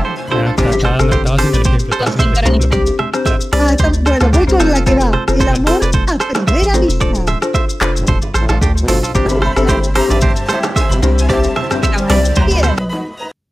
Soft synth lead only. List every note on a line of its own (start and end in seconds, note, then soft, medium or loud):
0.58 0.81 G4 loud
1.00 1.22 A4 medium
1.39 1.61 G4 medium
2.73 2.95 G4 loud
3.14 3.37 C5 medium
3.53 3.76 D5 medium
4.60 4.72 C5 medium
9.15 9.38 G4 loud
9.57 9.80 A4 medium
9.96 10.18 G4 medium
11.30 11.52 G4 loud
11.71 11.94 C5 medium
12.10 12.33 D5 medium